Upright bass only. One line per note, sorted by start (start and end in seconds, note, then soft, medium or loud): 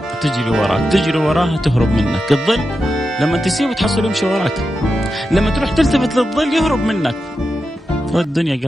0.51 0.72 A1 soft
0.76 0.97 D2 medium
1.27 1.48 D2 soft
1.59 1.65 A1 soft
1.66 1.72 A#1 soft
1.72 1.78 B1 medium
1.79 2.00 C2 medium
2.55 2.76 G1 soft
2.79 3.01 D2 medium
3.31 3.52 A1 soft
3.82 4.03 G1 medium
4.57 4.78 D2 soft
4.83 5.04 A1 medium
5.33 5.54 E1 soft
5.65 5.71 B1 soft
5.72 5.78 C2 soft
5.78 5.84 C#2 medium
5.84 6.05 D2 medium
6.61 6.82 A1 soft
7.38 7.60 D2 soft
7.89 8.11 D2 medium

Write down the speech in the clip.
تجري وراك تجري وراها تهرب منك. الظل لما تسيبه تحصل يمشي وراك لما تروح تلتفت للظل يهرب منك. والدنيا